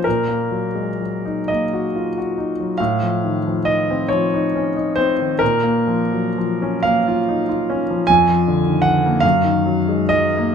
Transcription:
<<
  \new Staff \with { instrumentName = "Grand piano" } { \time 6/8 \key bes \minor \tempo 4. = 46 bes'4. ees''4. | f''4 ees''8 des''4 c''8 | bes'4. f''4. | \key ees \minor aes''4 ges''8 f''4 ees''8 | }
  \new Staff \with { instrumentName = "Grand piano" } { \clef bass \time 6/8 \key bes \minor bes,16 bes16 ges16 aes16 ges16 ees'16 bes16 ges'16 f'16 ges'16 ees'16 ges16 | a,16 f16 ees16 f16 ees16 c'16 f16 ees'16 des'16 ees'16 c'16 ees16 | bes,16 bes16 f16 ges16 f16 des'16 bes16 f'16 ees'16 f'16 des'16 f16 | \key ees \minor f,16 f16 d16 ees16 d16 bes16 ges,16 ees16 ges16 aes16 ges16 bes16 | }
>>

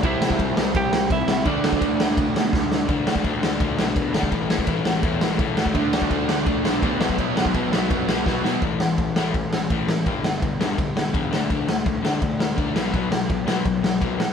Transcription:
<<
  \new Staff \with { instrumentName = "Lead electric guitar" } { \time 4/4 \key d \major \tempo 4 = 167 <e' e''>4. r8 <g' g''>4 <e' e''>4 | <d' d''>2. r4 | r1 | r1 |
r1 | r1 | r1 | r1 |
r1 | r1 | }
  \new Staff \with { instrumentName = "Overdriven electric guitar" } { \clef bass \time 4/4 \key d \major <c g c'>1 | <d a d'>1 | r1 | r1 |
<d a d'>8 <d a d'>8 <d a d'>8 <d a d'>8 <d a d'>8 <d a d'>8 <d a d'>8 <b, fis b>8 | <b, fis b>8 <b, fis b>8 <b, fis b>8 <b, fis b>8 <b, fis b>8 <b, fis b>8 <b, fis b>8 <b, fis b>8 | r1 | r1 |
r1 | r1 | }
  \new Staff \with { instrumentName = "Overdriven electric guitar" } { \clef bass \time 4/4 \key d \major <c g c'>1 | <d a d'>1 | <d a d'>8 <d a d'>8 <d a d'>8 <d a d'>8 <d a d'>8 <d a d'>8 <d a d'>8 <d a d'>8 | <a, e a>8 <a, e a>8 <a, e a>8 <a, e a>8 <a, e a>8 <a, e a>8 <a, e a>8 <d a d'>8 |
<d a d'>8 <d a d'>8 <d a d'>8 <d a d'>8 <d a d'>8 <d a d'>8 <d a d'>8 <b, fis b>8 | <b, fis b>8 <b, fis b>8 <b, fis b>8 <b, fis b>8 <b, fis b>8 <b, fis b>8 <b, fis b>8 <b, fis b>8 | <a, e a>8 <a, e>8 <a, e>8 <a, e a>8 <a, e>8 <a, e>8 <a, e a>8 <a, e>8 | <g, d g>8 <g, d>8 <g, d>8 <g, d g>8 <g, d>8 <g, d>8 <g, d g>8 <d a d'>8 |
<d a d'>8 <d a>8 <d a>8 <d a d'>8 <d a>8 <d a>8 <d a d'>8 <b, fis b>8 | <b, fis b>8 <b, fis>8 <b, fis>8 <b, fis b>8 <b, fis>8 <b, fis>8 <b, fis b>8 <b, fis>8 | }
  \new Staff \with { instrumentName = "Picked electric bass" } { \clef bass \time 4/4 \key d \major c,8 c,8 c,8 c,8 c,8 c,8 c,8 c,8 | d,8 d,8 d,4 d,8 b,8 d,4 | d,4 d,8 d,8 d,8 b,,8 b,8 g,,8 | a,,8 a,,8 a,,8 a,,8 e,8 a,,8 cis,8 d,8 |
d,4 d,8 d,8 d,8 b,,8 b,8 b,,8 | b,,8 b,,8 b,,8 b,,8 fis,8 b,,8 b,,8 b,8 | a,,8 a,,8 a,,8 a,,8 a,,8 a,,8 a,,8 a,,8 | g,,8 g,,8 g,,8 g,,8 g,,8 g,,8 e,8 d,8 |
d,8 d,8 d,8 d,8 d,8 d,8 d,8 b,,8 | b,,8 b,,8 b,,8 b,,8 b,,8 b,,8 b,,8 b,,8 | }
  \new DrumStaff \with { instrumentName = "Drums" } \drummode { \time 4/4 <bd cymr>8 sn16 bd16 <bd cymr>8 sn8 <bd cymr>8 sn8 <bd cymr>8 sn8 | <bd cymr>8 sn16 bd16 <bd cymr>8 sn8 <bd cymr>8 sn8 <bd sn>8 sn8 | <bd cymr>8 sn16 bd16 <bd cymr>8 sn8 <bd cymr>8 sn8 <bd cymr>8 sn16 bd16 | <bd cymr>8 sn16 bd16 <bd cymr>8 sn8 <bd cymr>8 sn8 <bd cymr>8 sn16 bd16 |
<bd cymr>8 sn16 bd16 <bd cymr>8 sn8 <bd cymr>8 sn8 <bd cymr>8 sn16 bd16 | <bd cymr>8 sn16 bd16 <bd cymr>8 sn8 <bd cymr>8 sn8 <bd sn>8 sn8 | <bd cymr>8 sn8 <bd cymr>8 sn8 <bd cymr>8 sn8 <bd cymr>8 sn8 | <bd cymr>8 sn8 <bd cymr>8 sn8 <bd cymr>8 sn8 <bd cymr>8 sn8 |
<bd cymr>8 sn8 <bd cymr>8 sn8 <bd cymr>8 sn8 <bd cymr>8 sn8 | <bd cymr>8 sn8 <bd cymr>8 sn8 <bd cymr>8 sn8 <bd cymr>8 sn8 | }
>>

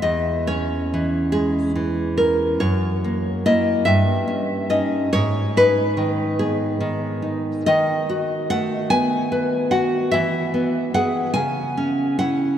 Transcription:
\new Staff \with { instrumentName = "Nylon-string guitar" } { \time 6/8 \key gis \minor \tempo 4. = 48 << { dis''8 cis''4 gis'4 ais'8 | cis''4 dis''8 e''4 dis''8 | cis''8 b'4 gis'4 r8 | \key b \mixolydian dis''4 fis''8 gis''4 fis''8 |
e''4 fis''8 gis''4 fis''8 | } \\ { e,8 cis'8 e8 gis8 e8 cis'8 | fis,8 ais8 <ais e'>8 g,8 cis'8 <cis' dis'>8 | gis,8 dis'8 dis8 b8 dis8 dis'8 | dis8 fis'8 a8 b8 b'8 fis'8 |
e8 b8 <b gis'>8 cis8 cis'8 <cis' e'>8 | } >> }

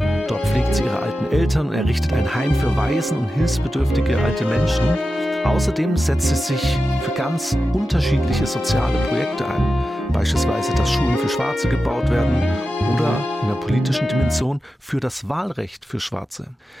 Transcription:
<<
  \new Staff \with { instrumentName = "String section" } { \time 4/4 \key f \minor \tempo 4 = 116 <aes' aes''>2. r8 <g' g''>8~ | <g' g''>2~ \tuplet 3/2 { <g' g''>4 r16 <ees ees'>16 <f f'>16 <g g'>16 <aes aes'>16 <bes bes'>16 <c' c''>16 <des' des''>16 } | <ees' ees''>2. r8 <f' f''>8~ | <f' f''>2. \tuplet 3/2 { <aes aes'>16 <bes bes'>16 <c' c''>16 <des' des''>16 <ees' ees''>16 <f' f''>16 } |
<g' g''>2. r8 <bes' bes''>8~ | <bes' bes''>2. \tuplet 3/2 { <bes bes'>16 <c' c''>16 <des' des''>16 <ees' ees''>16 <f' f''>16 <g' g''>16 } | <aes' aes''>2. r8 <f' f''>8 | }
  \new Staff \with { instrumentName = "Clean electric guitar" } { \time 4/4 \key f \minor <aes ees' g'>16 r8 <aes ees' g'>16 r16 <aes ees' g'>16 r4 <aes ees' g'>16 r8 <aes ees' g'>16 r8 | <des' g' c''>16 r16 <des' g' c''>16 <des' g' c''>16 r8 <des' g' c''>16 <des' g' c''>16 r8 <des' g' c''>16 r8. <des' g' c''>16 <des' g' c''>16 | <aes ees' g'>16 r8 <aes ees' g'>16 r16 <aes ees' g'>8 r8. <aes ees' g'>16 r8 <aes ees' g'>16 r8 | <des' g' c''>16 r16 <des' g' c''>16 <des' g' c''>16 r8 <des' g' c''>16 <des' g' c''>16 r8 <des' g' c''>16 r8. <des' g' c''>16 <des' g' c''>16 |
<aes ees' g'>16 r8 <aes ees' g'>16 r16 <aes ees' g'>16 r4 <aes ees' g'>16 r8 <aes ees' g'>16 r8 | <des' g' c''>16 r16 <des' g' c''>16 <des' g' c''>16 r8 <des' g' c''>16 <des' g' c''>16 r8 <des' g' c''>16 r8. <des' g' c''>16 <des' g' c''>16 | <aes ees' g'>16 r8 <aes ees' g'>16 r16 <aes ees' g'>16 r4 <aes ees' g'>16 r8 <aes ees' g'>16 r8 | }
  \new Staff \with { instrumentName = "Tenor saxophone" } { \time 4/4 \key f \minor ees'8 des'4 c'4 r4. | r1 | aes8 c'4 ees'2 r8 | r1 |
c'4. ees'8 f'4. r8 | f'4. aes'8 bes'4 ees'4 | ees'8 f'4 f'4 r8 ees'4 | }
  \new Staff \with { instrumentName = "French horn section" } { \time 4/4 \key f \minor << { <f ees' aes'>2.~ <f ees' aes'>8 des'8~ | des'1 | <f aes'>2.~ <f aes'>8 des'8~ | des'1 |
<f aes>2.~ <f aes>8 <des' f'>8~ | <des' f'>1 | <f ees' aes'>2.~ <f ees' aes'>8 g8 | } \\ { f'1~ | f'1~ | f'1~ | f'1~ |
f'2.~ f'8 r8 | r1 | r2. r8 des'8 | } >> }
  \new Staff \with { instrumentName = "Picked electric bass" } { \clef bass \time 4/4 \key f \minor f,,16 r8 aes,,16 bes,,8 r4 c,8 r8 ees,8 | ees,16 r8 des,16 c,8 r4 bes,,8 r16 des,16 des,16 ees,16 | f,,16 r8 aes,,16 bes,,8 r4 c,8 r8 ees,8 | ees,16 r8 des,16 c,8 r4 bes,,8 r16 des,16 des,16 ees,16 |
f,,16 r8 aes,,16 bes,,8 r4 c,8 r8 ees,8 | ees,16 r8 des,16 c,8 r4 bes,,8 r16 des,16 des,16 ees,16 | f,16 r8 aes,16 bes,8 r4 c8 r8 ees,8 | }
>>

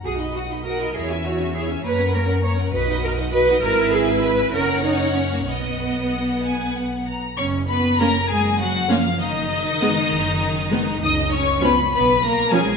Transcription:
<<
  \new Staff \with { instrumentName = "Violin section" } { \time 6/8 \key b \major \tempo 4. = 66 dis'''16 b''16 dis'''16 b''16 dis'''16 b''16 e''16 gis''16 e''16 gis''16 e''16 gis''16 | ais''16 fis''16 ais''16 fis''16 ais''16 fis''16 dis''16 fis''16 dis''16 fis''16 dis''16 fis''16 | e''4. fis''4. | fis''2~ fis''8. r16 |
\key fis \major cis'''8 b''8 ais''8 gis''8 fis''8 eis''8 | dis''2. | dis'''8 cis'''8 b''8 b''8 ais''8 gis''8 | }
  \new Staff \with { instrumentName = "Violin section" } { \time 6/8 \key b \major fis''16 dis''16 fis''16 dis''16 fis''16 dis''16 cis''16 e''16 cis''16 e''16 cis''16 e''16 | cis''16 ais'16 cis''16 ais'16 cis''16 ais'16 b'16 dis''16 b'16 dis''16 b'16 dis''16 | b'4. cis''4. | dis''4. gis''8 fis''8 ais''8 |
\key fis \major cis''8 b'8 ais'8 gis'8 fis'8 eis'8 | dis'2. | dis''8 cis''8 b'8 b'8 ais'8 gis'8 | }
  \new Staff \with { instrumentName = "Cello section" } { \time 6/8 \key b \major gis'8 fis'8 ais'8 gis'16 e'16 fis'8 gis'8 | b'8 ais'8 cis''8 b'8 ais'8 b'8 | ais'8 gis'8 b'8 ais'8 dis'8 cis'16 ais16 | b2~ b8 r8 |
\key fis \major cis'8 b8 ais8 gis8 fis8 eis8 | dis2. | dis'8 cis'8 b8 b8 ais8 gis8 | }
  \new Staff \with { instrumentName = "Viola section" } { \time 6/8 \key b \major fis'16 dis'16 fis'16 dis'16 fis'16 dis'16 e'16 cis'16 e'16 cis'16 e'16 cis'16 | ais16 cis'16 ais16 cis'16 ais16 cis'16 fis'16 dis'16 fis'16 dis'16 fis'16 dis'16 | e'4. cis'4. | b2~ b8. r16 |
\key fis \major r4 <ais cis'>16 r4 r16 <ais cis'>16 r16 | r4 <gis b>16 r4 r16 <gis b>16 r16 | r4 <eis cis'>16 r4 r16 <eis cis'>16 r16 | }
  \new Staff \with { instrumentName = "Double bass section" } { \clef bass \time 6/8 \key b \major b,,4. e,4. | fis,4. b,,4. | gis,,4. fis,,4. | b,,2~ b,,8 r8 |
\key fis \major fis,,4. fis,,4. | fis,,4. fis,,4. | cis,4. b,,4. | }
>>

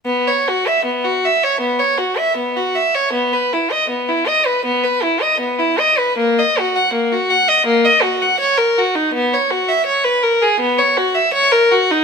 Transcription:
\new Staff \with { instrumentName = "Violin" } { \time 4/4 \key b \major \tempo 4 = 80 b16 cis''16 fis'16 e''16 b16 fis'16 e''16 cis''16 b16 cis''16 fis'16 e''16 b16 fis'16 e''16 cis''16 | b16 b'16 e'16 dis''16 b16 e'16 dis''16 b'16 b16 b'16 e'16 dis''16 b16 e'16 dis''16 b'16 | ais16 dis''16 fis'16 fis''16 ais16 fis'16 fis''16 dis''16 ais16 dis''16 fis'16 fis''16 cis''16 ais'16 fis'16 dis'16 | b16 cis''16 fis'16 e''16 cis''16 b'16 ais'16 gis'16 b16 cis''16 fis'16 e''16 cis''16 ais'16 fis'16 dis'16 | }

